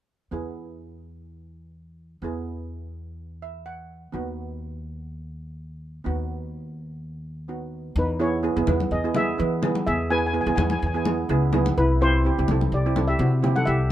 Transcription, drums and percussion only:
8.67 high conga, low conga
8.80 high conga
9.15 high conga, low conga
9.63 high conga, low conga
9.75 high conga
10.58 high conga, low conga
10.70 high conga
11.05 high conga
11.53 high conga, low conga
11.66 high conga
12.48 high conga, low conga
12.61 high conga
12.96 high conga, low conga
13.44 high conga, low conga
13.56 high conga

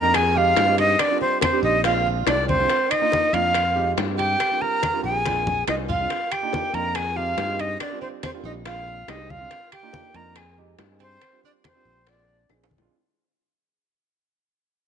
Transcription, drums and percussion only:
0.14 high bongo, high conga, high timbale, claves
0.36 high conga
0.56 high bongo, low bongo, high conga, high timbale, low timbale
0.78 high conga, high timbale
0.99 high bongo, high conga, high timbale, claves
1.21 high bongo, high conga
1.41 high bongo, high conga, high timbale, low timbale, claves
1.63 high bongo, high conga
1.84 high bongo, high conga, high timbale
2.06 high bongo, high conga
2.27 high bongo, low bongo, high conga, high timbale, low timbale, claves
2.49 high conga
2.70 high bongo, high conga, high timbale
2.91 high conga, high timbale, claves
3.12 high bongo, high conga, low timbale
3.34 high timbale
3.54 high bongo, high conga, high timbale, claves
3.77 high conga
3.98 high bongo, low bongo, high conga, high timbale, low timbale
4.19 high conga, high timbale
4.40 high bongo, high conga, high timbale, claves
4.61 high bongo, high conga
4.83 high bongo, high conga, high timbale, low timbale, claves
5.04 high bongo, high conga
5.25 high bongo, high conga, high timbale
5.47 high bongo, low conga
5.68 high bongo, low bongo, high timbale, low timbale, claves
5.90 low conga
6.10 high bongo, high conga, high timbale
6.32 high conga, high timbale, claves
6.53 high bongo, high conga, low timbale
6.74 high timbale
6.95 high bongo, high conga, high timbale, claves
7.18 high conga
7.38 high bongo, low bongo, high conga, high timbale, low timbale
7.59 high conga, high timbale
7.80 high bongo, high conga, high timbale, claves
8.02 high bongo, high conga
8.23 high bongo, high conga, high timbale, low timbale, claves
8.45 high bongo, high conga
8.65 high bongo, high conga, high timbale
8.87 high bongo, high conga
9.08 high bongo, low bongo, high conga, high timbale, low timbale, claves
9.30 high conga
9.51 high bongo, high conga, high timbale
9.72 high conga, high timbale, claves
9.93 high bongo, high conga, low timbale
10.14 high timbale
10.36 high bongo, high conga, high timbale, claves
10.58 high conga
10.79 high bongo, low bongo, high conga, high timbale, low timbale
11.00 high conga, high timbale
11.21 high bongo, high conga, high timbale, claves
11.43 high bongo, high conga
11.64 high bongo, high conga, high timbale, low timbale, claves
11.86 high bongo, high conga
12.07 high bongo, high conga, high timbale
12.29 high bongo, high conga
12.49 high bongo, high conga, high timbale, claves
12.64 high bongo, high timbale
12.71 high conga
12.78 low bongo, low timbale

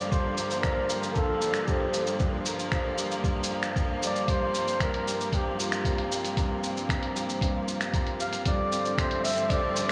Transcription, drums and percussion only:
0.12 kick, shaker
0.38 shaker
0.50 shaker
0.63 finger snap, kick, shaker
0.90 shaker
1.03 shaker
1.15 kick, shaker
1.42 shaker
1.54 finger snap, shaker
1.68 kick, shaker
1.94 shaker
2.07 shaker
2.20 kick, shaker
2.46 shaker
2.59 shaker
2.72 finger snap, kick, shaker
2.98 shaker
3.11 shaker
3.24 kick, shaker
3.44 shaker
3.63 finger snap, shaker
3.76 kick, shaker
4.03 shaker
4.16 shaker
4.28 kick, closed hi-hat, shaker
4.54 shaker
4.68 shaker
4.80 finger snap, kick, closed hi-hat, shaker
4.94 closed hi-hat
5.08 shaker
5.21 shaker
5.32 kick, closed hi-hat, shaker
5.60 shaker
5.72 finger snap, closed hi-hat, shaker
5.85 kick, closed hi-hat, shaker
5.98 closed hi-hat
6.12 shaker
6.25 closed hi-hat, shaker
6.37 kick, closed hi-hat, shaker
6.64 shaker
6.77 shaker
6.89 finger snap, kick, closed hi-hat, shaker
7.03 closed hi-hat
7.16 shaker
7.29 shaker
7.41 kick, closed hi-hat, shaker
7.68 shaker
7.81 finger snap, closed hi-hat, shaker
7.93 kick, closed hi-hat, shaker
8.07 closed hi-hat
8.20 shaker
8.33 closed hi-hat, shaker
8.45 kick, closed hi-hat, shaker
8.72 shaker
8.85 shaker
8.98 finger snap, kick, closed hi-hat, shaker
9.11 closed hi-hat
9.25 shaker
9.27 shaker
9.29 shaker
9.32 shaker
9.35 shaker
9.37 shaker
9.50 kick, closed hi-hat, shaker
9.76 shaker

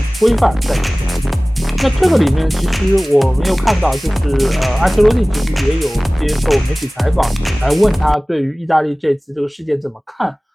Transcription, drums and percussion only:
0.04 shaker
0.15 open hi-hat, shaker
0.28 closed hi-hat, shaker
0.38 kick, closed hi-hat, shaker
0.51 shaker
0.62 open hi-hat, shaker
0.75 clap, closed hi-hat, shaker
0.85 kick, clap, closed hi-hat, shaker
0.98 closed hi-hat, shaker
1.09 open hi-hat, shaker
1.15 closed hi-hat
1.22 shaker
1.33 kick, closed hi-hat, shaker
1.46 shaker
1.56 open hi-hat, shaker
1.69 finger snap, shaker
1.80 kick, clap, closed hi-hat, shaker
1.93 shaker
2.03 open hi-hat, shaker
2.16 closed hi-hat, shaker
2.27 kick, closed hi-hat, shaker
2.40 shaker
2.51 open hi-hat, shaker
2.64 closed hi-hat, shaker
2.74 kick, clap, closed hi-hat, shaker
2.87 closed hi-hat, shaker
2.98 open hi-hat, shaker
3.04 closed hi-hat
3.11 shaker
3.22 kick, closed hi-hat, shaker
3.35 shaker
3.45 open hi-hat, shaker
3.58 finger snap, closed hi-hat, shaker
3.69 kick, clap, closed hi-hat, shaker
3.82 shaker
3.92 open hi-hat, shaker
4.05 closed hi-hat, shaker
4.16 kick, closed hi-hat, shaker
4.29 shaker
4.40 open hi-hat, shaker
4.53 clap, closed hi-hat, shaker
4.63 kick, clap, closed hi-hat, shaker
4.76 closed hi-hat, shaker
4.87 open hi-hat, shaker
4.94 closed hi-hat
5.00 shaker
5.11 kick, closed hi-hat, shaker
5.24 shaker
5.34 open hi-hat, shaker
5.47 finger snap, closed hi-hat, shaker
5.58 kick, clap, closed hi-hat, shaker
5.71 shaker
5.82 open hi-hat, shaker
5.95 closed hi-hat, shaker
6.05 kick, closed hi-hat, shaker
6.18 shaker
6.29 open hi-hat, shaker
6.42 closed hi-hat, shaker
6.52 kick, clap, closed hi-hat, shaker
6.65 closed hi-hat, shaker
6.76 open hi-hat, shaker
6.82 closed hi-hat
6.89 shaker
7.00 kick, closed hi-hat, shaker
7.13 shaker
7.23 open hi-hat, shaker
7.36 finger snap, shaker
7.47 kick, clap, closed hi-hat, shaker
7.60 shaker
7.70 open hi-hat, shaker
7.83 closed hi-hat, shaker
7.94 kick, closed hi-hat, shaker
8.07 shaker

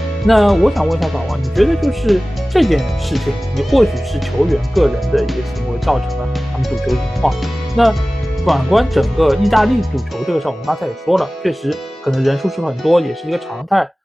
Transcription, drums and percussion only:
0.22 kick, shaker
0.37 snare, shaker
0.49 kick, shaker
0.76 shaker
0.91 shaker
1.02 snare, shaker
1.29 shaker
1.44 shaker
1.56 kick, shaker
1.83 shaker
2.09 snare, shaker
2.36 shaker
2.50 shaker
2.62 kick, shaker
2.89 kick, shaker
3.04 shaker
3.15 snare, shaker
3.42 shaker
3.69 kick, shaker
3.96 shaker
4.22 snare, shaker
4.49 kick, shaker
4.64 shaker
4.76 kick, shaker
5.02 shaker
5.18 shaker
5.29 snare, shaker
5.55 shaker
5.82 kick, shaker
6.10 shaker
6.35 snare, shaker
6.63 shaker
6.77 shaker
6.89 kick, shaker
7.16 kick, shaker
7.31 shaker
7.43 snare, shaker
7.69 shaker
7.96 kick, shaker
8.23 kick, shaker
8.38 shaker
8.49 snare, shaker
8.76 kick, shaker
8.91 snare, shaker
9.03 kick, shaker
9.30 shaker
9.45 shaker
9.56 snare, shaker
9.83 shaker
9.98 shaker

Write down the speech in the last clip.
那我想问一下法王，你觉得就是这件事情，你或许是球员个人的一个行为造成了他们赌球情况，那反观整个意大利赌球这个事儿，我们刚才也说了，确实可能人数是很多，也是一个常态。